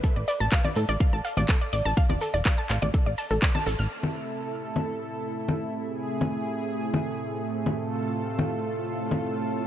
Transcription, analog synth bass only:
\new Staff \with { instrumentName = "Analog synth bass" } { \clef bass \time 4/4 \key a \minor \tempo 4 = 124 r16 a,,16 r16 a,,16 r8 a,16 a,,16 r16 a,,16 r16 a,,16 r8 a,,16 a,,16 | r16 e,,16 r16 e,,16 r8 a,,16 a,,16 r16 a,,16 r16 a,,16 r8 a,,16 a,,16 | r1 | r1 |
r1 | }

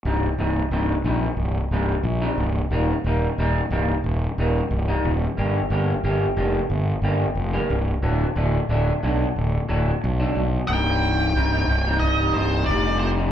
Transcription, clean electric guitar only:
\new Staff \with { instrumentName = "Clean electric guitar" } { \clef bass \time 4/4 \key c \minor \tempo 4 = 90 <g, c g ees'>16 r16 <g, c g ees'>16 r16 <g, c g ees'>16 r16 <g, c g ees'>16 r8. <g, c g ees'>16 r8 <g, c g ees'>16 r8 | <ees g bes ees'>16 r16 <ees g bes ees'>16 r16 <ees g bes ees'>16 r16 <ees g bes ees'>16 r8. <ees g bes ees'>16 r8 <ees g bes ees'>16 r8 | <g bes d' g'>16 r16 <g bes d' g'>16 r16 <g bes d' g'>16 r16 <g bes d' g'>16 r8. <g bes d' g'>16 r8 <g bes d' g'>16 r8 | <d fis a d'>16 r16 <d fis a d'>16 r16 <d fis a d'>16 r16 <d fis a d'>16 r8. <d fis a d'>16 r8 <d fis a d'>16 r8 |
<c, g, c g ees'>16 <c g ees'>8. <c, g, c g ees'>16 <c g ees'>8 <c g ees'>8 <c g ees'>16 <g, c g ees'>8 <c, g, c g ees'>16 <c g ees'>16 <g, c g ees'>16 <c g ees'>16 | }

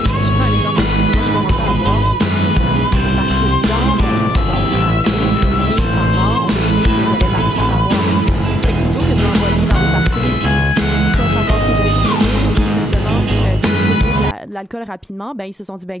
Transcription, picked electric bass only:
\new Staff \with { instrumentName = "Picked electric bass" } { \clef bass \time 4/4 \key gis \phrygian \tempo 4 = 84 gis,,4 gis,,8 gis,8 gis,,8 gis,,8 fis,8 b,,8 | c,8 c,8 c,8 a,8 g,,8 a,,8 a,,8 c,8 | a,,4 a,,8 a,8 a,,8 a,,8 fis,8 fis,,8 | e,,8 e,,8 e,,8 cis,8 b,,8 cis,8 cis,8 fis,,8 |
gis,,4 gis,,8 gis,8 gis,,8 gis,,8 fis,8 cis,8 | }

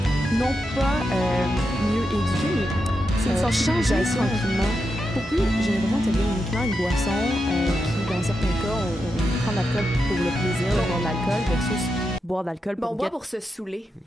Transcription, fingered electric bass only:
\new Staff \with { instrumentName = "Fingered electric bass" } { \clef bass \time 4/4 \key a \lydian \tempo 4 = 79 d,16 fis,,8 r16 b,,4 bis,,16 fis,,8 fis,,16 d,16 fis,,16 fis,,8 | a,,16 a,,16 a,,16 a,,16 b,,8 a,,16 a,,16 e,16 a,,8 r16 a,,4 | e,16 a,,8 r16 cis,4 dis,16 a,,8 a,,16 e,16 a,,16 a,,8 | b,,16 b,,16 b,,16 b,,16 cis,8 b,,16 b,,16 fis,16 b,,8 r16 b,,4 | }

